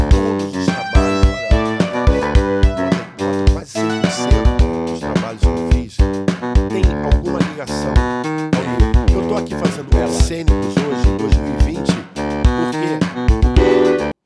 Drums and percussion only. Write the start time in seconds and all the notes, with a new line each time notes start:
0.11 kick, closed hi-hat
0.25 closed hi-hat
0.39 closed hi-hat
0.53 closed hi-hat
0.68 snare, clap
0.95 kick, closed hi-hat
1.09 closed hi-hat
1.23 kick, closed hi-hat
1.51 kick, closed hi-hat
1.65 closed hi-hat
1.80 snare, clap
1.93 closed hi-hat
2.07 kick, open hi-hat
2.21 closed hi-hat
2.35 kick, closed hi-hat
2.63 kick, closed hi-hat
2.77 closed hi-hat
2.92 snare, clap
3.19 closed hi-hat
3.33 closed hi-hat
3.47 kick, closed hi-hat
3.75 closed hi-hat
3.90 closed hi-hat
4.04 snare, clap
4.31 kick, closed hi-hat
4.45 kick, closed hi-hat
4.59 kick, closed hi-hat
4.73 closed hi-hat
4.87 closed hi-hat
5.01 closed hi-hat
5.16 snare, clap
5.29 closed hi-hat
5.43 kick, closed hi-hat
5.57 closed hi-hat
5.71 kick, closed hi-hat
5.99 kick, closed hi-hat
6.13 closed hi-hat
6.28 snare, clap
6.55 kick, closed hi-hat
6.70 closed hi-hat
6.83 kick, closed hi-hat
7.11 kick, closed hi-hat
7.25 closed hi-hat
7.40 snare, clap
7.67 closed hi-hat
7.82 closed hi-hat
7.96 kick, closed hi-hat
8.10 closed hi-hat
8.24 closed hi-hat
8.38 closed hi-hat
8.53 snare, clap
8.80 kick, closed hi-hat
8.94 kick, closed hi-hat
9.08 kick, closed hi-hat
9.22 closed hi-hat
9.37 closed hi-hat
9.50 closed hi-hat
9.65 snare, clap
9.92 kick, closed hi-hat
10.06 closed hi-hat
10.20 kick, closed hi-hat
10.34 closed hi-hat
10.48 kick, closed hi-hat
10.62 closed hi-hat
10.77 snare, clap
11.04 kick, closed hi-hat
11.19 closed hi-hat
11.32 kick, closed hi-hat
11.46 closed hi-hat
11.60 kick, closed hi-hat
11.74 closed hi-hat
11.89 snare, clap
12.16 closed hi-hat
12.30 closed hi-hat
12.45 kick, closed hi-hat
12.72 closed hi-hat
12.87 closed hi-hat
13.01 snare, clap
13.28 kick, closed hi-hat
13.42 kick, closed hi-hat
13.56 kick, crash
13.71 closed hi-hat
13.85 closed hi-hat
13.98 closed hi-hat